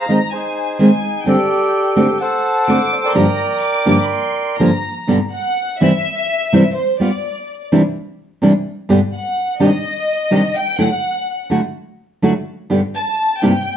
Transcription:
Already playing: F5 A#5
0.08 D#3 G#3 C4 D#5
0.31 D#4 G#4 C5 G#5
0.79 D#3 G#3 C4 G#5
1.25 D3 G3 C4 G4 A4 D5 G5
1.96 D3 A3 C4 F#4 G5
2.20 A4 C5 F#5 A5
2.68 D3 A3 C4 F#4 D6
2.93 D5
3.04 A#4 D5 G5
3.10 C6
3.15 G2 D3 F3 A#3 D4 G4 A#5
3.62 D6
3.86 G2 D3 F3 A#3 D4 G4
4.04 B5
4.10 C6
4.59 G2 D3 F3 A#3 D4 G4 A#5
5.07 G2 B2 D3 G3 B3 G4
5.33 F#5
5.81 C3 E3 G3 C4 E4 E5
6.53 C3 E3 G3 C4 E4
6.76 C5
7.00 G3 B3 F4 D5
7.72 C3 E3 G3 D4 E4
8.42 C3 E3 G3 D4 E4
8.89 G2 B2 D3 G3 B3 G4
9.14 F#5
9.60 C3 D#3 G3 D4 G4 D#5
10.31 C3 D#3 G3 D4 G4
10.56 G5
10.79 D3 F#3 A3 E4 F#4 F#5
11.50 D3 F#3 A3 E4 F#4
12.22 D3 F#3 A3 E4 F#4
12.70 G2 B2 D3 G3 B3 G4
12.95 A5
13.41 G2 C3 G3 A#3 E4 G4 G5

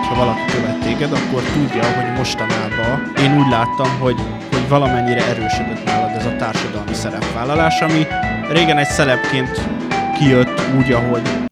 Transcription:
0.03 E1 E2 B2 E3 G#3 D4 E4 G5 B5, kick, ride
0.15 E1 E2 B2 E3 G#3 D4 E4 G5 B5, kick, snare, ride
0.36 E2 B2 E3 G#3 D4 E4 E5, muted upright bass stroke, ride
0.48 G#1 E2 B2 E3 G#3 D4 E4, snare, ride
0.69 E2 B2 E3 G#3 D4 E4, muted upright bass stroke, ride
0.81 B1 E2 B2 C#3 E3 G#3 D4 E4, kick, snare, ride
1.03 E2 C#3 E3 G#3 D4 E4, muted upright bass stroke, ride
1.15 G#1 E2 B2 E3 G#3 D4 E4, snare, ride
1.36 E1 E2 B2 E3 G#3 D4 E4, snare
1.44 E2, snare
1.49 E1 B2 E3 G#3 D4 E4, kick, crash
1.70 E3 G#3 D4 E4 G#4, muted upright bass stroke, snare, closed hi-hat
1.82 G#1 E3 G#3 D4 E4 F#4, snare, closed hi-hat
2.03 E3 G#3 D4 E4 G#4, muted upright bass stroke, closed hi-hat
2.15 B1 E2 B2 E3 G#3 D4 E4, kick, snare, closed hi-hat
2.37 E3 G#3 D4 E4 B4, muted upright bass stroke, closed hi-hat
2.49 G#1 E3 G#3 D4 E4 C#5, snare, closed hi-hat
2.71 E1 E3 G#3 D4 E4 B4, kick, closed hi-hat
2.83 E1 E2 B2 E3 G#3 D4 E4, kick, snare, closed hi-hat
3.04 E3 G#3 D4 E4, muted upright bass stroke, closed hi-hat
3.16 G#1 E3 G#3 D4 E4 E5 G5, snare, closed hi-hat
3.38 E3 G#3 D4 E4 G#5 B5, muted upright bass stroke, snare, closed hi-hat
3.50 B1 E2 B2 E3 G#3 D4 E4 B5, kick, snare, closed hi-hat
3.72 E3 G#3 D4 E4, muted upright bass stroke, closed hi-hat
3.84 G#1 E3 G#3 D4 E4, snare, closed hi-hat
4.06 E1 E3 G#3 D4 E4, kick, closed hi-hat
4.18 A1 A2 E3 G3 C#4 E4, kick, snare, closed hi-hat
4.40 G3 C#4 E4, muted upright bass stroke, snare, closed hi-hat
4.52 C#2 E3 G3 C#4 E4, snare, closed hi-hat
4.73 G3 C#4 E4, muted upright bass stroke, closed hi-hat
4.85 E2 A2 E3 G3 C#4 E4 F#5, kick, closed hi-hat
5.07 G3 C#4 E4 E5, muted upright bass stroke, closed hi-hat
5.19 C#2 E3 G3 C#4 E4 C#5, snare, closed hi-hat
5.41 A1 G3 C#4 E4 F#5, kick, closed hi-hat
5.52 E1 E2 B2 E3 G#3 D4 E4 E5, kick, snare, closed hi-hat
5.74 E3 G#3 D4 E4 C#5, muted upright bass stroke, snare, closed hi-hat
5.86 G#1 E3 G#3 D4 E4 F#5, snare, closed hi-hat
6.08 E3 G#3 D4 E4 E5, muted upright bass stroke, closed hi-hat
6.19 B1 E2 B2 E3 G#3 D4 E4 C#5, kick, snare, closed hi-hat
6.42 E3 G#3 D4 E4 B4, muted upright bass stroke, closed hi-hat
6.53 G#1 E3 G#3 D4 E4, snare, closed hi-hat
6.75 E1 E3 G#3 D4 E4, kick, closed hi-hat
6.87 A1 A2 E3 G3 C#4 E4, kick, snare, closed hi-hat
7.08 G3 C#4 E4, muted upright bass stroke, closed hi-hat
7.21 C#2 E3 G3 C#4 E4, snare, closed hi-hat
7.43 G3 C#4 E4, muted upright bass stroke, snare, closed hi-hat
7.55 E2 A2 E3 G3 C#4 E4 F#5, kick, snare, closed hi-hat
7.76 G3 C#4 E4 E5, muted upright bass stroke, closed hi-hat
7.88 C#2 E3 G3 C#4 E4 C#5, snare, closed hi-hat
8.10 A1 G3 C#4 E4 F#5, kick, closed hi-hat
8.22 A1 A2 E3 G3 C4 E4 E5, kick, closed hi-hat
8.43 G3 C4 E4 D5, closed hi-hat
8.55 C2 E3 G3 C4 E4 F#5, snare, closed hi-hat
8.77 G3 C4 E4 E5, muted upright bass stroke, closed hi-hat
8.89 E2 A2 E3 G3 C4 E4 D5, kick, closed hi-hat
9.11 G3 C4 E4 A4, muted upright bass stroke, closed hi-hat
9.23 C2 E3 G3 C4 E4, snare, closed hi-hat
9.45 F#1 G3 C4 E4, kick, closed hi-hat
9.57 E1 E2 B2 E3 G#3 D4 E4, kick, closed hi-hat
9.79 E2 B2 E3 G#3 D4 E4, muted upright bass stroke, snare, closed hi-hat
9.90 G#1 E2 B2 E3 G#3 D4 E4 G5, snare, closed hi-hat
10.12 E2 B2 E3 G#3 D4 E4, muted upright bass stroke, snare, closed hi-hat
10.24 B1 E2 B2 C#3 E3 G#3 D4 E4 E5, kick, closed hi-hat
10.46 E2 C#3 E3 G#3 D4 E4 D5, muted upright bass stroke, closed hi-hat
10.58 G#1 E2 B2 E3 G#3 D4 E4 E5, snare, closed hi-hat
10.80 E1 E2 B2 E3 G#3 D4 E4 E5, kick, closed hi-hat
10.91 E1 E2 B2 E3 G#3 D4 E4, kick, closed hi-hat
11.13 E2 B2 E3 G#3 D4 E4, muted upright bass stroke, snare, closed hi-hat
11.25 G#1 E2 B2 E3 G#3 D4 E4, snare, closed hi-hat

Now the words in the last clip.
ha valaki követ téged, akkor tudja, hogy mostanában én úgy láttam, hogy, hogy valamennyire erősödött nálad ez a társadalmi szerepvállalás, ami régen egy szelepként kijött úgy, ahogy